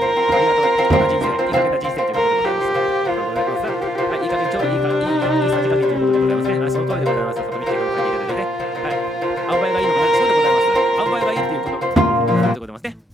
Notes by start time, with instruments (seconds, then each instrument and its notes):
Already playing: horsehead fiddle A#4
0.01 lute F3 C4
0.16 lute F3 C4
0.29 lute F3 C4, frame drum
0.63 lute F3 C4
0.78 lute F3 C4
0.90 lute F3 C4, frame drum
1.21 lute F3 C4, frame drum
1.39 lute F3 C4
1.52 lute F3 C4, frame drum
1.82 lute F3 C4, frame drum
1.98 lute F3 C4
2.14 lute A#2 F3, horsehead fiddle A#4
2.45 lute A#2 F3, horsehead fiddle G4
2.61 lute A#2 F3
2.74 lute A#2 F3
3.05 lute A#2 F3, horsehead fiddle F4
3.36 lute A#2 F3, horsehead fiddle F4
3.47 horsehead fiddle G4
3.55 horsehead fiddle F4
3.64 lute A#2 F3, horsehead fiddle G4
3.74 horsehead fiddle F4
3.81 lute A#2 F3, horsehead fiddle G4
3.87 horsehead fiddle F4
3.95 lute A#2 F3, horsehead fiddle G4
4.03 horsehead fiddle F4
4.10 horsehead fiddle G4
4.21 horsehead fiddle F4
4.29 lute A#2 F3
4.44 lute A#2 F3
4.59 lute C3 G3, horsehead fiddle D4
4.90 lute C3 G3
5.06 lute C3 G3, horsehead fiddle D#4
5.18 lute C3, horsehead fiddle D4
5.22 lute G3
5.52 lute C3 G3
5.82 lute C3 G3, horsehead fiddle C4
6.13 lute C3 G3
6.30 lute C3 G3
6.44 lute C3 G3
6.74 lute C3 G3
6.90 lute C3 G3
7.06 lute A#2 F3
7.36 lute A#2 F3
7.52 lute A#2 F3
7.62 horsehead fiddle A#4
7.66 lute A#2 F3, horsehead fiddle G4
7.98 lute A#2 F3
8.29 lute A#2 F3, horsehead fiddle F4
8.59 lute A#2 F3
8.75 lute A#2 F3
8.90 lute A#2 F3
9.21 lute A#2 F3
9.36 lute A#2 F3
9.52 lute F3 C4, horsehead fiddle A#4
9.83 lute F3 C4
9.98 lute F3 C4
10.13 lute F3 C4
10.44 lute F3 C4
10.75 lute F3 C4
11.06 lute F3 C4
11.21 lute F3 C4
11.36 lute F3 C4
11.66 lute F3 C4
11.81 lute F3 C4
11.96 cello A#2, lute A#3 F4, frame drum
12.12 frame drum
12.28 horsehead fiddle F3, lute A#3 F4
12.43 horsehead fiddle G3, lute A#3 F4